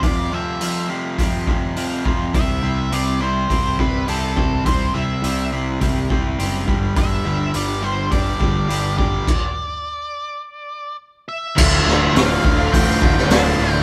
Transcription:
Already playing: clean electric guitar F3 C4 F4
0.02 clean electric guitar F2, overdriven electric guitar F2 C3 F3, lead electric guitar D5, kick, open hi-hat
0.31 overdriven electric guitar F2 C3 F3, clean electric guitar G3, lead electric guitar E5
0.60 overdriven electric guitar F2 C3 F3, clean electric guitar F3, open hi-hat
0.89 overdriven electric guitar F2 C3 F3, clean electric guitar G3
1.18 overdriven electric guitar F2 C3 F3, clean electric guitar C4, kick, open hi-hat
1.47 overdriven electric guitar F2 C3 F3, clean electric guitar F3, kick
1.76 overdriven electric guitar F2 C3 F3, clean electric guitar C4, open hi-hat
2.05 overdriven electric guitar F2 C3 F3, clean electric guitar F4, kick
2.34 picked electric bass C2, overdriven electric guitar C3 G3 C4, clean electric guitar C3, lead electric guitar E5, kick, open hi-hat
2.62 picked electric bass C2, overdriven electric guitar C3 G3 C4, clean electric guitar E4
2.91 picked electric bass C2, overdriven electric guitar C3 G3 C4, clean electric guitar C4, lead electric guitar D5, open hi-hat
3.20 overdriven electric guitar C3 G3 C4, clean electric guitar E4, lead electric guitar C5
3.49 picked electric bass C2, overdriven electric guitar C3 G3 C4, clean electric guitar G4, kick, open hi-hat
3.79 picked electric bass C2, overdriven electric guitar C3 G3 C4, clean electric guitar C4, lead electric guitar B4, kick
4.07 picked electric bass C2, overdriven electric guitar C3 G3 C4, clean electric guitar G4, lead electric guitar A4, open hi-hat
4.36 picked electric bass C2, overdriven electric guitar C3 G3 C4, clean electric guitar C5, kick
4.65 picked electric bass C2, overdriven electric guitar C3 G3 C4, clean electric guitar C3, lead electric guitar C5, kick, open hi-hat
4.94 picked electric bass C2, overdriven electric guitar C3 G3 C4, clean electric guitar E4, lead electric guitar E5
5.23 picked electric bass C2, overdriven electric guitar C3 G3 C4, clean electric guitar C4, open hi-hat
5.52 overdriven electric guitar C3 G3 C4, clean electric guitar E4
5.80 picked electric bass C2, overdriven electric guitar C3 G3 C4, clean electric guitar G4, kick, open hi-hat
6.09 picked electric bass C2, overdriven electric guitar C3 G3 C4, clean electric guitar C4, kick
6.39 picked electric bass F#1, overdriven electric guitar C3 G3 C4, clean electric guitar G4, open hi-hat
6.67 picked electric bass G1, overdriven electric guitar G2 D3 G3, clean electric guitar G2, kick
6.96 picked electric bass G1, overdriven electric guitar G2 D3 G3, clean electric guitar G2, lead electric guitar E5, kick, open hi-hat
7.24 picked electric bass G1, overdriven electric guitar G2 D3 G3, clean electric guitar B3
7.53 picked electric bass G1, overdriven electric guitar G2 D3 G3, clean electric guitar G3, lead electric guitar D5, open hi-hat
7.82 overdriven electric guitar G2 D3 G3, clean electric guitar B3, lead electric guitar C5
8.10 picked electric bass G1, overdriven electric guitar G2 D3 G3, clean electric guitar D4, lead electric guitar D5, kick, open hi-hat
8.39 picked electric bass G1, overdriven electric guitar G2 D3 G3, clean electric guitar G3, kick
8.68 picked electric bass G1, overdriven electric guitar G2 D3 G3, clean electric guitar D4, open hi-hat
8.97 picked electric bass G1, overdriven electric guitar G2 D3 G3, clean electric guitar G4, lead electric guitar D5, kick
9.28 kick, crash
11.29 lead electric guitar E5
11.56 picked electric bass D1, overdriven electric guitar D2 A2 D3 A3 F4, kick, crash
11.86 picked electric bass D1, distorted electric guitar A2 D3 A3 F4, snare
11.99 overdriven electric guitar D3 A3 F4
12.13 picked electric bass D1, overdriven electric guitar D2 A2 D3 A3 F4, lead electric guitar F5, snare, open hi-hat
12.42 picked electric bass D1, overdriven electric guitar A2 D3 A3 F4, kick
12.57 overdriven electric guitar D3 A3 F4
12.72 picked electric bass A1, distorted electric guitar A2 D3 A3 F4, lead electric guitar G5, kick, open hi-hat
12.86 overdriven electric guitar D3 A3 F4
13.00 picked electric bass D1, overdriven electric guitar A2 D3 A3 F4, kick
13.16 distorted electric guitar D3 A3 F4, muted overdriven electric guitar stroke, snare
13.29 picked electric bass D1, overdriven electric guitar D2 A2 D3 A3 F4, lead electric guitar A5, snare, open hi-hat
13.58 picked electric bass D1, overdriven electric guitar A2 D3 A3 F4
13.72 distorted electric guitar D3 A3 F4, lead electric guitar G5, muted overdriven electric guitar stroke

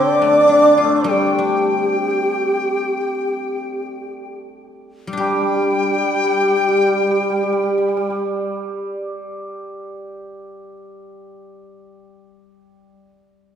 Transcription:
Already playing: guzheng D3, hammered dulcimer C4 G4, xiao D5, dizi D6
0.05 hammered dulcimer D4
0.12 hammered dulcimer D4
0.20 guzheng A3, hammered dulcimer D4
0.25 hammered dulcimer D4
0.33 hammered dulcimer D4
0.42 hammered dulcimer D4
0.49 hammered dulcimer D4, guzheng D4
0.59 hammered dulcimer D4
0.66 hammered dulcimer D4
0.78 guzheng F4
0.84 hammered dulcimer A3
1.04 guzheng G3, dizi G5
1.11 hammered dulcimer G3, xiao G4
1.39 guzheng D4
5.07 guzheng G3
5.13 guzheng D4
5.17 hammered dulcimer G3, guzheng G4, xiao G4, dizi G5
5.32 hammered dulcimer G3
5.42 hammered dulcimer G3
5.54 hammered dulcimer G3
5.62 hammered dulcimer G3
5.73 hammered dulcimer G3
5.84 hammered dulcimer G3
5.95 hammered dulcimer G3
6.05 hammered dulcimer G3
6.14 hammered dulcimer G3
6.24 hammered dulcimer G3
6.34 hammered dulcimer G3
6.43 hammered dulcimer G3
6.57 hammered dulcimer G3
6.69 hammered dulcimer G3
6.78 hammered dulcimer G3
6.88 hammered dulcimer G3
7.00 hammered dulcimer G3
7.11 hammered dulcimer G3
7.20 hammered dulcimer G3
7.30 hammered dulcimer G3
7.43 hammered dulcimer G3
7.53 hammered dulcimer G3
7.63 hammered dulcimer G3
7.78 hammered dulcimer G3
7.88 hammered dulcimer G3
7.97 hammered dulcimer G3
8.10 hammered dulcimer G3

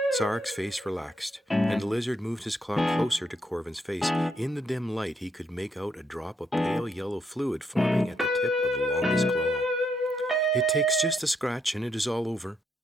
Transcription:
Already playing: lead electric guitar C#5
1.50 clean electric guitar A2 G3 C#4 E4
2.76 clean electric guitar E3 B3 D4 G#4
4.02 clean electric guitar E3 B3 D4 G#4
6.52 clean electric guitar E3 B3 D4 G#4
7.76 clean electric guitar B2 F#3 A3 D#4
8.21 lead electric guitar B4
9.02 clean electric guitar B2 F#3 A3 D#4, lead electric guitar B4
10.31 lead electric guitar D#5

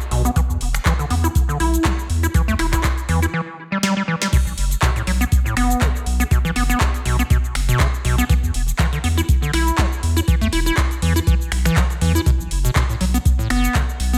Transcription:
0.01 shaker
0.11 sub bass B1, acid bass B2, open hi-hat
0.25 acid bass B3, closed hi-hat, shaker
0.36 acid bass E3, kick, closed hi-hat, shaker
0.50 sub bass E2, shaker
0.61 sub bass E1, open hi-hat
0.74 finger snap, shaker
0.85 acid bass E3, kick, clap, closed hi-hat, shaker
0.99 acid bass D3, closed hi-hat, shaker
1.10 sub bass E2, acid bass B3, open hi-hat
1.24 acid bass E4, closed hi-hat, shaker
1.35 kick, closed hi-hat, shaker
1.49 acid bass D3, shaker
1.60 sub bass B1, acid bass E4, open hi-hat
1.74 closed hi-hat, shaker
1.85 acid bass E3, kick, clap, closed hi-hat, shaker
1.99 shaker
2.10 sub bass E2, open hi-hat
2.23 acid bass E4, closed hi-hat, shaker
2.34 acid bass E3, kick, closed hi-hat, shaker
2.48 sub bass E2, acid bass A3, shaker
2.59 sub bass E1, acid bass E4, finger snap, open hi-hat
2.72 acid bass E4, finger snap, kick, clap, closed hi-hat, shaker
2.84 kick, clap, closed hi-hat, shaker
2.98 closed hi-hat, shaker
3.09 sub bass E2, acid bass E3, open hi-hat
3.22 acid bass E4, closed hi-hat, shaker
3.34 acid bass E3
3.72 acid bass G3
3.83 acid bass G3, snare
3.97 acid bass G3
4.08 acid bass E3
4.22 acid bass G3, snare
4.33 acid bass B2, kick, closed hi-hat, crash, shaker
4.46 sub bass B1, shaker
4.58 sub bass F#1, open hi-hat
4.71 closed hi-hat, shaker
4.82 acid bass B2, kick, clap, closed hi-hat, shaker
4.96 acid bass A2, closed hi-hat, shaker
5.07 sub bass B1, acid bass F#3, open hi-hat
5.21 acid bass B3, closed hi-hat, shaker
5.32 kick, closed hi-hat, shaker
5.46 acid bass A2, shaker
5.57 sub bass F#1, acid bass B3, finger snap, open hi-hat
5.70 closed hi-hat, shaker
5.81 acid bass B2, kick, clap, closed hi-hat, shaker
5.96 shaker
6.06 sub bass B1, open hi-hat
6.20 acid bass B3, closed hi-hat, shaker
6.31 acid bass B2, kick, closed hi-hat, shaker
6.45 sub bass B1, acid bass E3, shaker
6.56 sub bass F#1, acid bass B3, open hi-hat
6.70 acid bass B3, closed hi-hat, shaker
6.80 kick, clap, closed hi-hat, shaker
6.94 closed hi-hat, shaker
7.05 sub bass B1, acid bass B2, open hi-hat
7.19 acid bass B3, closed hi-hat, shaker
7.30 acid bass B2, kick, closed hi-hat, shaker
7.45 shaker
7.55 sub bass F#1, finger snap, open hi-hat
7.69 acid bass B2, closed hi-hat, shaker
7.80 acid bass C#3, kick, clap, closed hi-hat, shaker
7.94 shaker
8.05 sub bass B1, acid bass B2, open hi-hat
8.18 acid bass B3, closed hi-hat, shaker
8.29 acid bass E3, kick, closed hi-hat, shaker
8.43 sub bass E2, shaker
8.54 sub bass E1, open hi-hat
8.68 closed hi-hat, shaker
8.79 acid bass E3, kick, clap, closed hi-hat, shaker
8.93 acid bass D3, closed hi-hat, shaker
9.04 sub bass E2, acid bass B3, open hi-hat
9.17 acid bass E4, closed hi-hat, shaker
9.29 kick, closed hi-hat, shaker
9.42 acid bass D3, shaker
9.53 sub bass B1, acid bass E4, finger snap, open hi-hat
9.67 closed hi-hat, shaker
9.78 acid bass E3, kick, clap, closed hi-hat, shaker
9.93 shaker
10.03 sub bass E2, open hi-hat
10.17 acid bass E4, closed hi-hat, shaker
10.28 acid bass E3, kick, closed hi-hat, shaker
10.41 sub bass E2, acid bass A3, closed hi-hat, shaker
10.53 sub bass E1, acid bass E4, open hi-hat
10.66 acid bass E4, closed hi-hat, shaker
10.77 kick, clap, closed hi-hat, shaker
10.91 closed hi-hat, shaker
11.02 sub bass E2, acid bass E3, open hi-hat
11.16 acid bass E4, closed hi-hat, shaker
11.27 acid bass E3, kick, closed hi-hat, shaker
11.41 shaker
11.52 sub bass B1, finger snap, open hi-hat
11.65 acid bass E3, finger snap, closed hi-hat, shaker
11.76 acid bass F#3, kick, clap, closed hi-hat, shaker
11.90 closed hi-hat, shaker
12.01 sub bass E2, acid bass E3, open hi-hat
12.15 acid bass E4, closed hi-hat, shaker
12.26 acid bass B2, kick, closed hi-hat, shaker
12.40 sub bass B1, shaker
12.51 sub bass F#1, open hi-hat
12.65 acid bass B2, closed hi-hat, shaker
12.76 acid bass B2, kick, clap, closed hi-hat, shaker
12.89 acid bass A2, closed hi-hat, shaker
13.01 sub bass B1, acid bass F#3, open hi-hat
13.14 acid bass B3, closed hi-hat, shaker
13.25 kick, closed hi-hat, shaker
13.39 acid bass A2, shaker
13.50 sub bass F#1, acid bass B3, finger snap, open hi-hat
13.64 closed hi-hat, shaker
13.75 acid bass B2, kick, clap, closed hi-hat, shaker
13.89 shaker
14.00 sub bass B1, open hi-hat
14.13 acid bass B3, closed hi-hat, shaker

